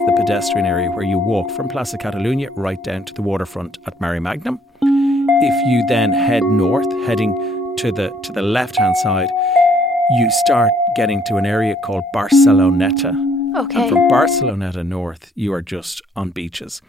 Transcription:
0.00 1.81 F4 medium
0.00 6.41 F#4 medium
0.00 2.20 F5 medium
4.82 6.57 C#4 medium
5.28 8.20 F5 medium
6.41 9.34 F#4 soft
8.77 9.73 F#5 medium
9.56 12.49 F5 medium
12.32 14.09 C#4 soft
13.92 14.50 F4 soft
13.92 14.50 F5 soft

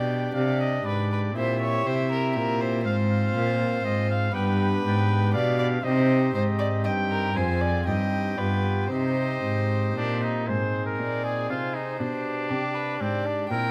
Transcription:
0.00 0.31 B2 medium
0.00 0.34 B2 medium
0.00 1.30 D4 soft
0.00 1.31 G4 soft
0.00 0.34 D5 medium
0.00 0.36 G5 medium
0.34 0.84 C3 medium
0.34 0.82 C3 medium
0.34 0.84 D5 medium
0.34 0.61 F5 medium
0.60 0.87 D#5 medium
0.85 1.34 G#2 medium
0.85 1.32 G#2 medium
0.85 1.11 B4 medium
0.85 1.37 D5 medium
1.12 1.20 B4 medium
1.31 1.85 A#2 medium
1.31 2.79 C4 soft
1.31 2.80 E4 soft
1.31 2.81 G4 soft
1.36 1.82 A#2 soft
1.36 1.61 C5 medium
1.36 2.84 E5 medium
1.62 1.88 C#5 medium
1.86 2.32 C3 medium
1.86 2.38 C3 medium
1.86 2.11 C5 medium
2.12 2.35 A#4 medium
2.36 2.81 A#2 medium
2.36 2.87 A#2 medium
2.36 2.62 A#4 medium
2.61 2.85 C5 medium
2.81 4.28 C4 medium
2.81 4.29 F4 medium
2.85 3.35 G#2 medium
2.85 3.31 G#2 medium
2.85 4.32 C5 medium
2.85 2.96 F5 medium
3.10 3.86 F5 medium
3.36 3.84 A#2 medium
3.36 3.81 A#2 medium
3.84 4.33 G#2 medium
3.84 4.31 G#2 medium
3.84 4.10 D#5 medium
4.10 4.36 F5 medium
4.30 5.78 B3 medium
4.30 5.79 D4 medium
4.30 5.80 G4 medium
4.34 4.84 G2 medium
4.34 4.81 G2 medium
4.34 5.33 B4 medium
4.34 4.67 G5 medium
4.84 5.36 G#2 medium
4.84 5.31 G#2 medium
4.84 5.35 G5 medium
5.33 5.81 B2 medium
5.33 5.84 B2 medium
5.33 5.58 D5 medium
5.33 5.85 F5 medium
5.58 5.66 D5 medium
5.81 6.34 C3 medium
5.81 7.30 C4 soft
5.81 7.31 D#4 medium
5.81 7.31 G4 medium
5.81 6.33 C5 medium
5.81 6.33 D#5 medium
5.85 6.31 C3 medium
6.34 6.87 G#2 medium
6.34 6.82 G#2 medium
6.34 6.42 C5 medium
6.34 6.84 D#5 medium
6.59 6.67 D5 medium
6.84 7.38 G2 medium
6.84 7.32 G2 medium
6.84 6.92 D#5 medium
6.84 7.37 G5 medium
7.11 7.38 A#4 medium
7.32 7.88 F2 medium
7.32 7.81 C4 medium
7.32 7.84 F4 medium
7.32 7.85 G#4 medium
7.32 7.62 C5 medium
7.32 7.87 G#5 medium
7.36 7.83 F2 medium
7.61 7.86 D5 medium
7.83 8.38 G2 medium
7.83 8.35 C4 medium
7.83 8.36 D#4 medium
7.83 8.36 G4 medium
7.83 8.39 D#5 medium
7.83 8.90 G5 medium
7.88 8.35 G2 medium
8.35 8.89 G2 medium
8.35 8.87 B3 soft
8.35 8.88 F4 medium
8.35 8.88 G4 soft
8.35 8.89 B4 medium
8.39 8.87 G2 medium
8.87 9.42 C3 medium
8.87 10.42 C4 medium
8.87 10.43 D#4 soft
8.87 10.44 G4 soft
8.87 10.25 C5 medium
8.87 9.93 D#5 medium
8.92 9.40 C3 medium
9.44 9.95 G#2 medium
9.44 9.92 G#2 medium
9.95 10.47 A#2 medium
9.95 10.45 A#2 medium
9.95 10.24 D4 medium
10.22 10.49 D#4 medium
10.44 11.95 C4 soft
10.44 11.96 D#4 soft
10.44 11.96 G#4 soft
10.44 10.85 C5 medium
10.49 10.96 G#2 medium
10.49 10.96 G#2 soft
10.86 11.26 A#4 medium
10.99 11.47 A#2 medium
10.99 11.46 A#2 soft
10.99 11.52 D5 medium
11.24 11.49 G#4 medium
11.50 11.97 C3 medium
11.50 11.97 C3 soft
11.50 11.76 F4 medium
11.50 12.52 C5 soft
11.74 11.99 D#4 medium
11.98 12.48 B2 medium
11.98 12.47 B2 soft
11.98 13.46 D4 soft
11.98 13.03 D4 medium
11.98 13.47 G4 soft
12.51 12.97 C3 medium
12.51 12.97 C3 soft
12.51 12.76 G4 soft
12.74 13.00 B4 medium
13.00 13.47 G#2 soft
13.00 13.47 G#2 medium
13.00 13.27 C4 medium
13.00 13.49 D5 medium
13.26 13.50 D4 medium
13.48 13.70 A#2 medium
13.48 13.70 A#2 soft
13.48 13.70 C4 soft
13.48 13.70 E4 soft
13.48 13.70 A#4 medium
13.48 13.70 G5 medium

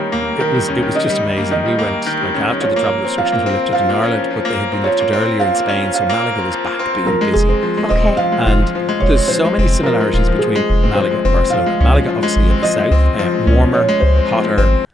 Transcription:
0.00 0.40 D#3 loud
0.00 0.54 G3 loud
0.00 0.12 A#3 medium
0.00 0.68 C#4 medium
0.00 0.44 C#5 medium
0.12 0.31 D#2 medium
0.12 0.26 A#3 medium
0.39 0.54 D#3 medium
0.39 0.98 A#4 medium
0.54 0.68 G3 medium
0.68 0.87 D#2 medium
0.68 0.77 C#4 medium
0.83 0.94 D#3 medium
0.95 1.09 D#3 medium
0.95 1.50 D#5 medium
1.10 1.18 G3 loud
1.25 1.42 C#2 medium
1.37 1.51 A#3 medium
1.51 1.60 D#3 medium
1.51 2.67 D#5 medium
1.66 1.74 G3 medium
1.79 1.98 D#2 medium
1.79 1.93 A#3 medium
2.06 2.20 D#3 loud
2.21 2.35 G3 medium
2.34 2.54 D#2 medium
2.34 2.43 C#4 medium
2.49 2.63 D#3 medium
2.61 2.76 F3 medium
2.61 3.20 C#5 loud
2.76 2.85 A#3 medium
2.91 3.09 A#1 medium
3.05 3.18 C4 medium
3.18 3.27 F3 medium
3.18 3.71 F5 loud
3.32 3.41 A#3 medium
3.46 3.64 G#1 medium
3.46 3.60 C4 loud
3.73 3.88 F3 loud
3.73 4.88 F5 loud
3.89 4.02 A#3 medium
4.01 4.20 A#1 medium
4.01 4.11 C#4 medium
4.17 4.29 F3 medium
4.31 4.44 F3 medium
4.45 4.52 A#3 loud
4.57 4.75 A#1 medium
4.72 4.85 C4 medium
4.84 4.94 F3 medium
4.84 5.42 C#5 loud
5.00 5.08 A#3 medium
5.13 5.31 A#1 medium
5.13 5.26 C4 loud
5.39 5.54 F3 loud
5.39 5.92 F5 loud
5.55 5.68 A#3 medium
5.68 5.86 G#1 medium
5.68 5.77 C#4 medium
5.82 5.94 F3 medium
5.94 6.10 F3 medium
5.94 7.03 F5 medium
6.09 6.18 A#3 loud
6.24 6.42 A#1 loud
6.38 6.51 C4 medium
6.52 6.60 F3 medium
6.66 6.74 A#3 medium
6.79 6.98 A#2 medium
6.79 6.93 C4 loud
7.06 7.21 F3 medium
7.06 7.36 A#4 loud
7.21 7.29 G#3 loud
7.33 7.53 F1 medium
7.33 7.92 G#4 loud
7.49 7.62 C4 medium
7.63 7.71 F3 medium
7.77 7.85 G#3 medium
7.89 8.09 D#1 medium
7.89 8.04 C4 loud
7.89 8.19 D#5 loud
8.17 8.32 F3 medium
8.17 9.04 F5 loud
8.32 8.46 G#3 medium
8.46 8.64 F1 medium
8.46 8.55 F4 medium
8.61 8.74 F3 medium
8.75 8.88 F3 medium
8.89 8.97 G#3 medium
9.00 9.20 F1 medium
9.00 9.30 C#5 medium
9.16 9.29 C4 medium
9.28 9.38 F3 medium
9.28 9.86 C5 loud
9.45 9.52 G#3 medium
9.58 9.76 F1 medium
9.58 9.72 C4 loud
9.83 9.99 F3 loud
9.83 10.42 A#4 loud
10.00 10.13 G#3 medium
10.13 10.31 D#1 medium
10.13 10.21 F4 medium
10.28 10.40 F3 medium
10.39 10.55 F3 medium
10.39 10.97 G#4 medium
10.56 10.63 G#3 loud
10.70 10.87 F1 loud
10.84 10.96 C4 medium
10.95 11.05 F3 medium
10.95 11.53 C5 medium
11.11 11.19 G#3 medium
11.25 11.42 F1 medium
11.25 11.38 C4 loud
11.50 11.66 F3 loud
11.50 12.31 F5 loud
11.66 11.80 G#3 medium
11.80 11.98 C#2 medium
11.80 11.88 C#4 medium
11.94 12.07 F3 medium
12.08 12.21 F3 medium
12.23 12.30 G#3 loud
12.36 12.54 G#1 medium
12.50 12.63 C4 medium
12.63 12.72 F3 medium
12.63 13.78 D#5 loud
12.78 12.86 G#3 medium
12.91 13.09 C#2 loud
12.91 13.05 C4 loud
13.19 13.32 F3 loud
13.34 13.47 G#3 medium
13.47 13.65 C#2 medium
13.47 13.55 C#4 medium
13.60 13.73 F3 medium
13.74 13.88 F3 medium
13.74 14.03 C#5 loud
13.89 13.96 G#3 loud
14.00 14.20 C#2 medium
14.00 14.85 C5 loud
14.16 14.29 C4 medium
14.31 14.38 F3 medium
14.44 14.52 G#3 medium
14.58 14.75 G#1 medium
14.58 14.71 C4 loud

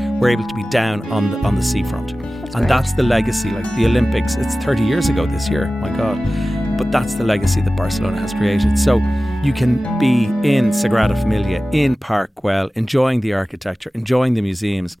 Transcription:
0.00 0.22 C#2 loud
0.00 0.22 F#3 medium
0.00 0.63 G#3 loud
0.00 0.31 C#4 medium
0.00 0.31 F#4 medium
0.22 1.39 E1 loud
0.22 2.62 E3 medium
0.63 1.82 B3 medium
1.03 1.47 C#4 loud
1.03 2.71 G#4 medium
1.43 2.59 B1 medium
1.43 2.34 B3 medium
1.43 2.22 D4 medium
1.84 2.71 B3 medium
2.23 2.71 D4 medium
2.63 3.79 F#1 loud
2.63 5.03 F#3 medium
2.63 5.01 F#3 medium
2.63 5.01 C#4 medium
2.63 5.01 F#5 medium
2.63 5.01 A5 medium
3.04 4.23 A3 medium
3.04 3.46 A3 medium
3.44 3.84 G#3 medium
3.44 3.64 E4 medium
3.64 5.12 F#4 medium
3.83 4.99 C#2 loud
3.83 4.21 A3 medium
3.83 4.64 C#4 medium
4.25 5.12 A3 medium
4.25 4.62 B3 medium
4.64 6.25 C#4 medium
4.64 5.41 C#4 loud
5.04 6.20 C#2 loud
5.04 7.44 C#3 medium
5.04 7.43 C#3 medium
5.04 7.43 C#4 medium
5.04 7.43 B4 medium
5.04 7.43 E5 medium
5.45 6.64 G#3 medium
5.86 6.28 B3 loud
5.86 7.52 E4 medium
6.25 7.40 G#1 medium
6.25 7.15 G#3 medium
6.25 7.03 B3 medium
6.65 7.52 G#3 medium
7.04 7.52 B3 medium
7.42 8.60 F#1 loud
7.42 9.83 F#2 medium
7.42 9.64 F#3 medium
7.42 9.64 F#4 medium
7.42 9.64 C#5 medium
7.42 9.64 A5 medium
7.84 9.02 F#3 medium
7.88 8.29 A3 loud
8.23 9.91 C#4 medium
8.28 9.25 G#3 loud
8.63 9.83 C#2 loud
9.04 9.91 F#3 medium
9.25 9.46 F#3 medium
9.44 9.86 A3 loud
9.44 9.92 A3 medium
9.81 10.99 E1 loud
9.81 11.94 E3 medium
9.81 11.84 G#3 loud
9.81 11.94 E4 medium
9.81 11.94 G#4 medium
9.81 11.94 D5 medium
10.24 11.42 B3 medium
10.64 11.94 G#4 medium
11.03 11.94 B1 loud
11.03 11.82 D4 medium
11.43 11.94 B3 medium
11.83 11.94 D4 medium

